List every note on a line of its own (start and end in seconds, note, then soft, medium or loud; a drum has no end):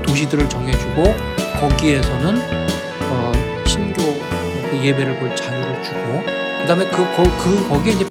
0.00 0.11 D2 medium
0.00 0.07 F#3 medium
0.00 2.03 F#3 medium
0.00 0.07 B3 medium
0.00 1.05 B3 medium
0.00 0.08 D4 medium
0.00 0.08 A4 medium
0.00 4.60 A4 medium
0.00 1.99 F#5 medium
0.00 4.60 A5 medium
0.00 4.60 B5 medium
0.07 0.30 F#3 medium
0.07 0.31 B3 medium
0.07 0.72 D4 medium
0.07 0.31 D4 medium
0.07 0.31 A4 loud
0.07 snare loud
0.07 closed hi-hat medium
0.07 tambourine medium
0.40 0.65 A1 medium
0.40 0.63 F#3 loud
0.40 0.63 B3 loud
0.40 0.64 D4 loud
0.40 1.70 A4 medium
0.40 0.64 A4 loud
0.40 kick medium
0.40 closed hi-hat medium
0.72 0.97 C#2 medium
0.72 0.96 F#3 medium
0.72 0.96 B3 medium
0.72 1.37 D4 medium
0.72 0.96 D4 medium
0.72 0.96 A4 medium
0.72 0.96 B4 loud
0.72 kick medium
0.72 closed hi-hat loud
0.94 1.18 C#5 loud
1.05 1.30 D2 medium
1.05 1.28 F#3 medium
1.05 2.03 B3 medium
1.05 1.29 B3 medium
1.05 1.29 D4 medium
1.05 1.29 A4 medium
1.05 kick medium
1.05 closed hi-hat medium
1.16 1.40 B4 loud
1.37 1.61 F#3 medium
1.37 1.61 B3 medium
1.37 2.68 D4 medium
1.37 1.61 D4 medium
1.37 1.62 A4 medium
1.37 1.62 E5 loud
1.37 snare loud
1.37 closed hi-hat medium
1.37 tambourine medium
1.54 1.66 C#2 medium
1.60 1.81 D5 loud
1.70 1.83 D2 medium
1.70 1.94 F#3 medium
1.70 1.94 B3 medium
1.70 1.94 D4 medium
1.70 2.39 A4 medium
1.70 1.94 A4 loud
1.70 kick loud
1.70 open hi-hat medium
1.82 2.05 D5 loud
1.87 1.99 D#2 medium
1.87 closed hi-hat soft
2.03 2.28 E2 loud
2.03 2.26 E3 loud
2.03 2.26 B3 medium
2.03 2.35 B3 medium
2.03 2.27 D4 medium
2.03 2.27 A4 loud
2.03 2.47 C#5 loud
2.03 7.21 E5 medium
2.03 kick loud
2.03 closed hi-hat medium
2.19 closed hi-hat medium
2.35 2.59 E3 medium
2.35 2.59 B3 medium
2.35 3.65 B3 medium
2.35 2.59 D4 medium
2.35 2.59 A4 medium
2.35 closed hi-hat medium
2.47 2.92 C#5 loud
2.52 2.76 E2 loud
2.67 2.91 E3 medium
2.67 2.91 B3 medium
2.67 2.92 D4 medium
2.67 3.33 D4 medium
2.67 2.92 A4 medium
2.67 snare loud
2.67 closed hi-hat medium
2.67 tambourine medium
2.91 3.35 B4 medium
3.00 3.25 F#2 medium
3.00 3.24 E3 medium
3.00 3.24 B3 medium
3.00 3.24 D4 medium
3.00 4.30 A4 medium
3.00 3.25 A4 loud
3.00 closed hi-hat medium
3.33 3.58 A2 medium
3.33 3.56 E3 medium
3.33 3.57 B3 medium
3.33 3.57 D4 medium
3.33 3.98 D4 medium
3.33 3.57 A4 medium
3.33 kick medium
3.33 closed hi-hat medium
3.56 3.79 B4 medium
3.65 3.90 E2 loud
3.65 3.89 E3 medium
3.65 3.89 B3 medium
3.65 4.71 B3 medium
3.65 3.89 D4 medium
3.65 3.90 A4 medium
3.65 kick medium
3.65 closed hi-hat medium
3.78 3.99 A4 medium
3.98 4.22 E3 medium
3.98 4.22 B3 medium
3.98 4.22 D4 medium
3.98 4.70 D4 medium
3.98 4.22 A4 medium
3.98 4.23 A4 medium
3.98 snare loud
3.98 closed hi-hat medium
3.98 tambourine medium
4.21 4.45 B4 medium
4.30 4.56 F2 medium
4.30 4.54 E3 medium
4.30 4.54 B3 medium
4.30 4.55 D4 medium
4.30 4.71 A4 medium
4.30 4.55 A4 loud
4.30 open hi-hat medium
4.43 4.66 A4 medium
4.63 7.25 E3 medium
4.63 4.87 F#3 medium
4.63 4.87 C#4 medium
4.63 4.87 E4 medium
4.63 4.87 A#4 loud
4.63 4.86 A#4 medium
4.63 7.22 F#5 medium
4.63 7.22 A#5 medium
4.63 7.22 C#6 medium
4.87 5.10 C#5 medium
4.96 5.20 F#3 medium
4.96 6.27 A#3 medium
4.96 5.20 C#4 medium
4.96 5.20 E4 medium
4.96 5.20 A#4 medium
5.08 5.29 A#4 medium
5.29 5.52 F#3 medium
5.29 5.52 C#4 medium
5.29 5.94 C#4 medium
5.29 5.53 E4 medium
5.29 5.53 A#4 medium
5.29 5.50 C#5 loud
5.51 5.71 C#5 medium
5.61 5.85 F#3 medium
5.61 5.85 C#4 medium
5.61 5.85 E4 medium
5.61 6.92 F#4 medium
5.61 5.85 A#4 loud
5.73 6.23 A#4 medium
5.94 6.17 F#3 medium
5.94 6.18 C#4 medium
5.94 6.59 C#4 medium
5.94 6.18 E4 medium
5.94 6.18 A#4 medium
6.26 6.50 F#3 medium
6.26 7.58 A#3 medium
6.26 6.50 C#4 medium
6.26 6.50 E4 medium
6.26 6.51 A#4 medium
6.26 6.94 C#5 loud
6.59 6.83 F#3 medium
6.59 6.83 C#4 medium
6.59 7.32 C#4 medium
6.59 6.83 E4 medium
6.59 6.83 A#4 medium
6.92 7.15 F#3 loud
6.92 7.15 C#4 loud
6.92 7.16 E4 loud
6.92 8.08 F#4 medium
6.92 7.16 G#4 loud
6.92 7.90 B4 loud
7.24 7.49 B1 loud
7.24 7.48 F#3 loud
7.24 8.08 F#3 medium
7.24 7.48 A#3 medium
7.24 7.48 B3 medium
7.24 7.48 D#4 medium
7.24 7.48 A#4 loud
7.24 8.08 D#5 medium
7.24 8.08 F#5 medium
7.24 8.08 A#5 medium
7.24 8.08 D#6 medium
7.24 kick loud
7.24 crash loud
7.41 closed hi-hat medium
7.57 7.80 F#3 loud
7.57 7.80 A#3 medium
7.57 8.08 A#3 medium
7.57 7.81 B3 medium
7.57 7.81 D#4 medium
7.57 7.81 A#4 loud
7.57 closed hi-hat medium
7.74 7.98 B1 loud
7.74 closed hi-hat medium
7.89 8.08 F#3 medium
7.89 8.08 A#3 medium
7.89 8.08 B3 medium
7.89 8.08 D#4 medium
7.89 8.08 A#4 medium
7.89 snare loud
7.89 tambourine medium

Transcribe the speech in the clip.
도시들을 정해주고 거기에서는 어 신교 그러니까 그 예배를 볼 자유를 주고 그다음에 그, 거, 그 거기에 이제